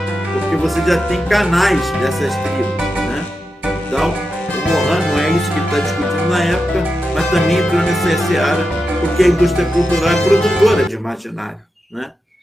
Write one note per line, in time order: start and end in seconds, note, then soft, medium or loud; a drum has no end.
0.00 0.52 G2 medium
0.00 0.23 B4 loud
0.07 0.36 F3 medium
0.07 0.36 F4 medium
0.07 0.36 F5 medium
0.07 high conga soft
0.07 high timbale medium
0.07 long guiro medium
0.07 maracas medium
0.24 0.57 G4 loud
0.24 high conga soft
0.24 high timbale medium
0.24 claves medium
0.24 maracas soft
0.41 0.69 D4 medium
0.41 0.69 D5 medium
0.41 0.70 D6 medium
0.41 high conga medium
0.41 high timbale medium
0.41 low timbale medium
0.41 short guiro medium
0.41 maracas medium
0.57 0.90 D2 medium
0.57 1.22 F4 medium
0.57 high conga soft
0.57 short guiro medium
0.57 maracas soft
0.75 0.89 F3 medium
0.75 0.89 F4 medium
0.75 0.90 F5 medium
0.75 high conga soft
0.75 high timbale medium
0.75 long guiro medium
0.75 claves medium
0.75 maracas medium
0.91 1.08 D2 medium
0.91 1.20 B3 medium
0.91 1.20 B4 medium
0.91 1.21 B5 medium
0.91 high conga soft
0.91 maracas soft
1.08 1.88 C2 medium
1.08 high conga medium
1.08 high timbale medium
1.08 low timbale medium
1.08 short guiro medium
1.08 maracas medium
1.26 1.54 C4 medium
1.26 1.54 C5 medium
1.26 1.54 C6 medium
1.26 high conga medium
1.26 short guiro medium
1.26 maracas soft
1.43 1.51 A4 medium
1.43 high conga soft
1.43 high timbale medium
1.43 long guiro medium
1.43 claves medium
1.43 maracas medium
1.60 1.74 G3 medium
1.60 2.08 G4 loud
1.60 1.74 G4 medium
1.60 1.75 G5 medium
1.60 high conga soft
1.60 maracas soft
1.77 1.91 C4 medium
1.77 1.92 C5 medium
1.77 1.92 C6 medium
1.77 high conga medium
1.77 high timbale medium
1.77 low timbale medium
1.77 short guiro medium
1.77 maracas medium
1.94 2.41 G2 medium
1.94 2.22 E3 medium
1.94 2.22 E4 medium
1.94 2.22 E5 medium
1.94 high conga soft
1.94 low conga medium
1.94 high timbale medium
1.94 short guiro medium
1.94 claves medium
1.94 maracas soft
2.11 2.30 B4 medium
2.11 high conga soft
2.11 low conga medium
2.11 long guiro medium
2.11 maracas medium
2.27 2.42 G3 medium
2.27 2.42 G4 medium
2.27 2.79 C5 medium
2.27 2.42 G5 medium
2.27 high conga soft
2.27 high timbale medium
2.27 maracas soft
2.44 2.77 G2 medium
2.44 2.73 E4 medium
2.44 2.73 E5 medium
2.44 2.73 E6 medium
2.44 high conga soft
2.44 high timbale loud
2.44 low timbale medium
2.44 short guiro medium
2.44 claves medium
2.44 maracas medium
2.62 high conga soft
2.62 short guiro medium
2.62 maracas soft
2.79 2.91 G1 loud
2.79 2.90 G4 medium
2.79 2.90 B4 medium
2.79 2.87 B4 medium
2.79 2.90 D5 medium
2.79 high conga medium
2.79 high timbale loud
2.79 long guiro loud
2.79 claves medium
2.79 maracas loud
2.96 3.08 G1 loud
2.96 3.07 G4 loud
2.96 3.07 B4 medium
2.96 3.04 B4 loud
2.96 3.07 D5 loud
2.96 high conga medium
2.96 high timbale medium
2.96 long guiro medium
2.96 claves loud
2.96 maracas loud
3.63 3.76 G1 medium
3.63 3.75 G4 medium
3.63 3.72 B4 medium
3.63 3.75 B4 loud
3.63 3.75 D5 medium
3.63 high conga loud
3.63 high timbale loud
3.63 long guiro medium
3.63 claves loud
3.63 maracas loud
3.97 4.10 G1 medium
3.97 4.08 G4 medium
3.97 4.06 B4 medium
3.97 4.08 B4 medium
3.97 4.08 D5 medium
3.97 high conga loud
3.97 high timbale loud
3.97 claves medium
3.97 maracas loud
4.15 high conga soft
4.15 low agogo loud
4.15 long guiro medium
4.15 claves medium
4.15 maracas medium
4.31 4.59 G3 medium
4.31 4.59 G4 medium
4.31 4.60 C5 medium
4.31 high conga soft
4.31 maracas medium
4.49 4.65 G4 medium
4.49 4.65 C5 loud
4.49 high conga loud
4.49 low agogo medium
4.49 short guiro medium
4.49 maracas medium
4.65 5.13 G2 loud
4.65 4.93 E3 medium
4.65 4.93 E4 medium
4.65 4.98 A4 medium
4.65 4.97 C5 loud
4.65 4.93 E5 medium
4.65 high conga soft
4.65 low conga medium
4.65 low agogo loud
4.65 short guiro medium
4.65 claves medium
4.65 maracas soft
4.82 high conga soft
4.82 low conga medium
4.82 low agogo medium
4.82 long guiro medium
4.82 maracas medium
4.99 5.27 G3 medium
4.99 5.47 F4 medium
4.99 5.27 G4 medium
4.99 5.47 A4 loud
4.99 5.27 C5 medium
4.99 high conga soft
4.99 maracas medium
5.16 5.95 G2 medium
5.16 high conga medium
5.16 low agogo loud
5.16 short guiro medium
5.16 claves medium
5.16 maracas medium
5.33 5.47 F3 medium
5.33 5.47 F4 medium
5.33 5.47 F5 medium
5.33 high conga medium
5.33 short guiro medium
5.33 maracas soft
5.50 5.78 F3 medium
5.50 5.67 D4 medium
5.50 5.78 F4 medium
5.50 5.67 G4 loud
5.50 5.78 F5 medium
5.50 high conga soft
5.50 low agogo medium
5.50 long guiro medium
5.50 maracas medium
5.67 5.99 D4 medium
5.67 5.99 F4 loud
5.67 high conga soft
5.67 low agogo loud
5.67 claves medium
5.84 5.98 B3 medium
5.84 5.98 B4 medium
5.84 5.98 D5 medium
5.84 high conga medium
5.84 low agogo medium
5.84 short guiro medium
5.84 maracas medium
6.00 6.48 G2 loud
6.00 6.29 B3 medium
6.00 6.65 D4 medium
6.00 6.65 F4 medium
6.00 6.29 B4 medium
6.00 6.29 D5 medium
6.00 high conga soft
6.00 short guiro medium
6.00 maracas soft
6.17 high conga soft
6.17 low agogo loud
6.17 long guiro medium
6.17 claves medium
6.17 maracas medium
6.34 6.62 B3 medium
6.34 6.63 B4 medium
6.34 6.63 D5 medium
6.34 high conga soft
6.34 maracas medium
6.51 7.30 C2 medium
6.51 high conga soft
6.51 low timbale medium
6.51 low agogo medium
6.51 short guiro medium
6.51 maracas medium
6.68 6.96 E3 medium
6.68 6.96 E4 medium
6.68 6.96 E5 medium
6.68 high conga soft
6.68 short guiro medium
6.68 maracas soft
6.85 high conga soft
6.85 low agogo loud
6.85 long guiro medium
6.85 claves medium
6.85 maracas medium
7.02 7.30 G3 medium
7.02 7.30 G4 medium
7.02 7.30 C5 medium
7.02 high conga soft
7.02 maracas medium
7.18 7.35 G4 medium
7.18 7.34 C5 loud
7.18 high conga loud
7.18 low agogo medium
7.18 short guiro medium
7.18 maracas medium
7.35 7.83 G2 loud
7.35 7.63 E3 medium
7.35 7.64 E4 medium
7.35 7.68 A4 medium
7.35 7.67 C5 loud
7.35 7.64 E5 medium
7.35 high conga soft
7.35 low conga medium
7.35 low agogo loud
7.35 short guiro medium
7.35 claves medium
7.35 maracas soft
7.52 high conga soft
7.52 low conga medium
7.52 low agogo medium
7.52 long guiro medium
7.52 maracas medium
7.69 7.97 G3 medium
7.69 8.21 F4 medium
7.69 7.97 G4 medium
7.69 8.20 A4 loud
7.69 7.98 C5 medium
7.69 high conga soft
7.69 maracas medium
7.86 8.65 G2 medium
7.86 high conga medium
7.86 low agogo loud
7.86 short guiro medium
7.86 claves medium
7.86 maracas medium
8.03 8.17 F3 medium
8.03 8.17 F4 medium
8.03 8.18 F5 medium
8.03 high conga medium
8.03 short guiro medium
8.03 maracas soft
8.19 8.48 F3 medium
8.19 8.38 D4 medium
8.19 8.48 F4 medium
8.19 8.37 G4 loud
8.19 8.48 F5 medium
8.19 high conga soft
8.19 low agogo medium
8.19 long guiro medium
8.19 maracas medium
8.37 8.70 D4 medium
8.37 8.69 F4 loud
8.37 high conga soft
8.37 low agogo loud
8.37 claves medium
8.54 8.68 B3 medium
8.54 8.68 B4 medium
8.54 8.68 D5 medium
8.54 high conga medium
8.54 low agogo medium
8.54 short guiro medium
8.54 maracas medium
8.70 9.18 D2 loud
8.70 8.98 B3 medium
8.70 9.35 D4 medium
8.70 9.34 F4 medium
8.70 8.98 B4 medium
8.70 8.99 D5 medium
8.70 high conga soft
8.70 short guiro medium
8.70 maracas soft
8.87 high conga soft
8.87 high timbale loud
8.87 low agogo loud
8.87 long guiro medium
8.87 claves medium
8.87 maracas medium
9.04 9.32 B3 medium
9.04 9.32 B4 medium
9.04 9.32 D5 medium
9.04 high conga soft
9.04 high timbale medium
9.04 maracas medium
9.21 10.00 C2 medium
9.21 high conga soft
9.21 low timbale loud
9.21 low agogo medium
9.21 short guiro medium
9.21 maracas medium
9.38 9.66 E3 medium
9.38 9.66 E4 medium
9.38 9.66 E5 medium
9.38 high conga soft
9.38 low timbale medium
9.38 short guiro medium
9.38 maracas soft
9.55 high conga soft
9.55 low agogo loud
9.55 long guiro medium
9.55 claves medium
9.55 maracas medium
9.72 10.00 G3 medium
9.72 10.00 G4 medium
9.72 10.00 C5 medium
9.72 high conga soft
9.72 maracas medium
9.89 9.98 G4 medium
9.89 9.97 C5 loud
9.89 high conga medium
9.89 low agogo medium
9.89 short guiro medium
9.89 maracas medium
10.06 10.53 G2 loud
10.06 10.33 E3 medium
10.06 10.34 E4 medium
10.06 10.38 A4 medium
10.06 10.37 C5 loud
10.06 10.34 E5 loud
10.06 high conga soft
10.06 low conga medium
10.06 low agogo loud
10.06 short guiro medium
10.06 claves medium
10.06 maracas soft
10.22 high conga soft
10.22 low conga medium
10.22 low agogo medium
10.22 long guiro medium
10.22 maracas medium
10.39 10.67 G3 medium
10.39 10.87 F4 medium
10.39 10.68 G4 medium
10.39 10.87 A4 loud
10.39 10.68 C5 medium
10.39 high conga soft
10.56 10.87 G2 medium
10.56 high conga medium
10.56 low timbale medium
10.56 low agogo loud
10.56 short guiro medium
10.56 claves medium
10.56 maracas medium
10.72 10.87 F3 medium
10.72 10.87 F4 medium
10.72 10.87 F5 medium
10.72 high conga medium
10.72 short guiro medium
10.72 maracas soft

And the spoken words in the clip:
porque você já tem canais dessas tribos. Né? Então, o Mohan não é isso que ele está discutindo na época, mas também entrou nessa seara porque a indústria cultural é produtora de imaginário, né?